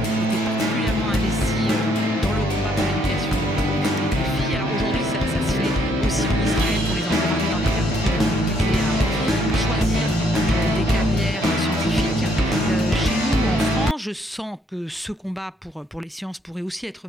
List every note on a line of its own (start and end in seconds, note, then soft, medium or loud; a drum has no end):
0.00 0.31 A2 medium
0.00 0.32 E3 medium
0.00 0.31 A3 medium
0.00 0.31 C4 medium
0.00 0.32 E4 medium
0.00 0.33 C5 medium
0.04 1.41 A2 medium
0.04 0.77 A2 medium
0.04 ride medium
0.32 0.59 E3 medium
0.32 0.46 A3 medium
0.32 0.46 C4 medium
0.32 1.68 E4 medium
0.32 0.45 E4 medium
0.32 0.44 C5 medium
0.32 ride medium
0.45 0.58 A3 soft
0.45 0.58 C4 medium
0.45 0.59 E4 medium
0.45 0.59 C5 medium
0.58 0.86 A2 medium
0.58 0.87 E3 medium
0.58 1.68 E3 medium
0.58 0.84 A3 medium
0.58 1.12 A3 medium
0.58 0.85 C4 medium
0.58 0.86 E4 medium
0.58 0.87 C5 medium
0.58 snare medium
0.58 ride medium
0.85 1.11 C2 medium
0.85 0.99 A3 medium
0.85 1.94 C4 medium
0.85 1.00 C4 medium
0.85 0.98 E4 medium
0.85 0.96 C5 medium
0.85 kick medium
0.85 ride medium
0.97 1.26 A3 soft
0.97 1.25 C4 soft
0.97 1.23 E4 medium
0.97 1.23 C5 medium
1.13 1.38 A1 medium
1.13 1.68 A3 medium
1.13 kick medium
1.13 ride medium
1.24 1.37 A3 soft
1.24 1.38 C4 medium
1.24 1.40 E4 medium
1.24 1.40 C5 medium
1.38 2.13 A2 medium
1.38 2.23 E3 medium
1.38 1.53 A3 medium
1.38 1.54 C4 medium
1.38 1.96 C4 medium
1.38 1.54 E4 medium
1.38 1.53 C5 medium
1.38 kick medium
1.38 ride medium
1.54 1.64 A3 medium
1.54 1.65 C4 medium
1.54 1.66 E4 medium
1.54 1.66 C5 medium
1.65 1.80 A2 medium
1.65 1.81 E3 medium
1.65 1.81 A3 medium
1.65 1.81 C4 medium
1.65 1.80 E4 loud
1.65 1.80 C5 medium
1.69 2.23 E3 medium
1.69 2.23 A3 medium
1.69 snare loud
1.69 ride medium
1.81 2.21 A3 soft
1.81 2.22 C4 soft
1.81 2.23 E4 medium
1.81 2.22 C5 medium
1.95 2.23 C4 medium
1.95 ride medium
2.22 2.94 G1 medium
2.22 3.59 G2 medium
2.22 2.47 G3 medium
2.22 2.48 D4 medium
2.22 2.49 G4 medium
2.22 2.49 B4 medium
2.22 kick loud
2.22 ride medium
2.48 2.75 D3 medium
2.48 2.63 G3 medium
2.48 3.86 D4 medium
2.48 2.63 D4 medium
2.48 2.64 G4 medium
2.48 2.62 B4 medium
2.48 ride medium
2.63 2.75 D4 soft
2.63 2.76 G4 medium
2.63 2.77 B4 medium
2.76 3.83 D3 medium
2.76 3.01 G3 medium
2.76 3.31 G3 medium
2.76 3.02 D4 medium
2.76 3.03 G4 loud
2.76 3.03 B4 medium
2.76 snare loud
2.76 ride medium
3.02 3.16 G1 medium
3.02 3.17 G3 medium
3.02 4.14 B3 medium
3.02 3.17 D4 medium
3.02 3.16 G4 medium
3.02 3.14 B4 medium
3.02 kick medium
3.02 ride medium
3.15 3.44 D4 soft
3.15 3.43 G4 soft
3.15 3.42 B4 medium
3.31 3.55 G2 medium
3.31 3.85 G3 medium
3.31 kick medium
3.31 ride medium
3.43 3.55 D4 medium
3.43 3.56 G4 medium
3.43 3.58 B4 medium
3.55 4.06 G2 medium
3.55 3.70 G3 medium
3.55 4.12 B3 medium
3.55 3.69 D4 medium
3.55 3.68 G4 medium
3.55 kick medium
3.55 ride medium
3.59 4.10 D3 medium
3.59 3.66 B4 medium
3.67 3.81 D4 soft
3.67 3.82 G4 medium
3.67 3.83 B4 medium
3.81 4.12 D3 medium
3.81 3.97 G3 medium
3.81 3.97 D4 medium
3.81 3.97 G4 medium
3.81 3.96 B4 medium
3.81 snare loud
3.81 ride medium
3.86 4.13 G3 medium
3.98 4.13 D4 medium
3.98 4.12 G4 medium
3.98 4.12 B4 medium
4.11 4.36 C2 medium
4.11 4.38 C3 medium
4.11 4.67 C3 medium
4.11 4.67 E3 medium
4.11 4.65 G3 medium
4.11 4.66 C4 medium
4.11 4.66 E4 loud
4.11 4.68 C5 medium
4.11 kick loud
4.11 ride medium
4.39 5.11 C3 medium
4.39 5.74 C3 medium
4.39 kick medium
4.53 kick medium
4.66 5.46 G3 medium
4.66 4.79 G3 medium
4.66 4.79 C4 medium
4.66 4.78 E4 medium
4.66 6.03 E4 medium
4.66 4.76 C5 medium
4.77 4.90 G3 medium
4.77 4.91 C4 medium
4.77 4.90 E4 medium
4.77 4.91 C5 medium
4.77 kick medium
4.90 5.19 C3 medium
4.90 6.00 C3 medium
4.90 5.20 E3 medium
4.90 5.15 G3 medium
4.90 5.46 G3 medium
4.90 5.16 C4 medium
4.90 5.18 E4 medium
4.90 5.18 C5 medium
4.90 kick medium
5.16 5.32 G3 medium
5.16 5.32 C4 medium
5.16 5.32 E4 medium
5.16 5.30 C5 medium
5.20 5.45 E2 medium
5.20 6.27 C4 medium
5.20 kick medium
5.31 5.62 G3 soft
5.31 5.61 C4 soft
5.31 5.60 E4 medium
5.31 5.59 C5 medium
5.31 kick medium
5.47 5.72 C2 loud
5.47 6.01 G3 medium
5.47 kick medium
5.60 5.71 G3 soft
5.60 5.73 C4 medium
5.60 5.73 E4 medium
5.60 5.74 C5 medium
5.60 snare medium
5.73 6.00 C2 medium
5.73 6.54 C3 medium
5.73 5.88 G3 medium
5.73 5.88 C4 medium
5.73 6.28 C4 medium
5.73 5.88 E4 medium
5.73 5.86 C5 medium
5.73 kick medium
5.88 6.02 G3 medium
5.88 6.01 C4 soft
5.88 6.03 E4 medium
5.88 6.02 C5 medium
6.01 6.27 B1 medium
6.01 6.56 C3 medium
6.01 6.16 C3 medium
6.01 6.16 E3 medium
6.01 6.56 G3 medium
6.01 6.17 G3 medium
6.01 6.16 C4 medium
6.01 6.15 E4 medium
6.01 6.13 C5 medium
6.01 kick medium
6.15 6.58 C4 medium
6.15 6.57 E4 medium
6.15 6.56 C5 medium
6.15 snare medium
6.19 6.58 G3 medium
6.28 6.54 A1 medium
6.28 6.56 C4 medium
6.28 kick medium
6.45 snare medium
6.55 6.69 A1 loud
6.55 6.69 A2 medium
6.55 6.69 E3 loud
6.55 kick loud
6.59 crash loud
6.59 crash medium
6.70 6.95 A1 medium
6.70 6.92 A2 medium
6.70 6.92 E3 medium
6.85 crash medium
7.10 7.49 E2 loud
7.10 7.49 E3 medium
7.10 7.49 B3 loud
7.10 7.51 E4 medium
7.10 snare loud
7.10 crash medium
7.39 crash medium
7.50 7.64 A1 medium
7.50 7.62 A2 medium
7.50 7.63 E3 medium
7.64 7.77 A1 medium
7.64 7.76 A2 loud
7.64 7.77 E3 loud
7.64 kick loud
7.64 crash medium
7.78 7.91 A1 medium
7.78 7.90 A2 medium
7.78 7.90 E3 medium
7.91 8.05 A1 medium
7.91 8.04 A2 medium
7.91 8.05 E3 medium
7.91 crash medium
8.05 8.18 C2 loud
8.05 8.18 C3 medium
8.05 8.18 G3 loud
8.05 kick loud
8.18 8.32 A1 medium
8.18 8.31 A2 medium
8.18 8.31 E3 medium
8.18 snare loud
8.18 crash medium
8.32 8.58 A1 medium
8.32 8.54 A2 medium
8.32 8.54 E3 medium
8.47 crash medium
8.59 8.98 A1 loud
8.59 8.98 A2 medium
8.59 9.00 E3 loud
8.59 9.00 A3 loud
8.59 kick loud
8.59 snare soft
8.74 kick loud
8.74 crash medium
8.99 9.26 C2 loud
8.99 9.26 C3 medium
8.99 9.26 G3 loud
8.99 9.27 C4 loud
8.99 kick loud
8.99 crash medium
9.26 9.40 A1 medium
9.26 9.38 A2 medium
9.26 9.39 E3 medium
9.26 snare loud
9.26 crash medium
9.40 9.54 A1 medium
9.40 9.52 A2 medium
9.40 9.53 E3 medium
9.53 9.80 A1 loud
9.53 9.79 A2 medium
9.53 9.80 E3 medium
9.53 9.81 A3 loud
9.53 kick loud
9.53 snare soft
9.53 crash medium
9.81 9.94 A1 medium
9.81 9.94 A2 medium
9.81 9.95 E3 medium
9.81 kick medium
9.81 crash medium
9.95 10.08 D2 medium
9.95 10.08 D3 medium
9.95 10.07 A3 loud
10.08 10.21 A1 medium
10.08 10.19 A2 medium
10.08 10.20 E3 medium
10.08 crash medium
10.21 10.35 A1 medium
10.21 10.33 A2 medium
10.21 10.33 E3 medium
10.34 10.48 A1 medium
10.34 10.47 A2 medium
10.34 10.48 E3 medium
10.34 snare loud
10.34 crash medium
10.48 10.74 A1 medium
10.48 10.74 A2 loud
10.48 10.74 E3 loud
10.48 10.76 A3 loud
10.48 kick loud
10.62 crash medium
10.75 10.88 A1 medium
10.75 10.86 A2 medium
10.75 10.87 E3 medium
10.87 11.02 A1 medium
10.87 11.01 A2 loud
10.87 11.00 E3 loud
10.87 kick loud
10.87 crash medium
11.01 11.29 A1 medium
11.01 11.24 A2 medium
11.01 11.24 E3 medium
11.17 crash medium
11.42 11.81 E2 loud
11.42 11.82 E3 loud
11.42 11.83 B3 loud
11.42 11.83 E4 loud
11.42 snare loud
11.42 crash medium
11.72 snare soft
11.72 crash medium
11.83 11.97 A1 medium
11.83 11.95 A2 medium
11.83 11.96 E3 medium
11.96 12.11 A1 medium
11.96 12.10 A2 medium
11.96 12.10 E3 loud
11.96 kick loud
11.96 crash medium
12.11 12.24 A1 medium
12.11 12.21 A2 medium
12.11 12.22 E3 medium
12.23 12.37 A1 medium
12.23 12.36 A2 medium
12.23 12.36 E3 medium
12.23 crash medium
12.36 12.51 C2 medium
12.36 12.50 C3 medium
12.36 12.50 G3 loud
12.36 kick loud
12.50 12.64 A1 medium
12.50 12.63 A2 medium
12.50 12.63 E3 medium
12.50 snare loud
12.50 crash medium
12.64 12.91 A1 medium
12.64 12.86 A2 medium
12.64 12.87 E3 medium
12.79 crash medium
12.90 13.05 A1 loud
12.90 13.04 A2 medium
12.90 13.04 E3 loud
12.90 kick loud
13.04 13.31 D2 medium
13.04 13.30 D3 loud
13.04 13.31 A3 loud
13.04 13.32 D4 loud
13.04 kick medium
13.04 crash medium
13.31 13.83 A1 loud
13.31 13.85 A2 medium
13.31 13.84 E3 loud
13.31 13.86 A3 loud
13.31 kick loud
13.31 crash medium
13.60 snare loud
13.60 crash medium
13.85 13.91 E2 medium
13.85 13.91 E3 medium
13.85 13.91 B3 loud
13.85 kick loud
13.85 crash medium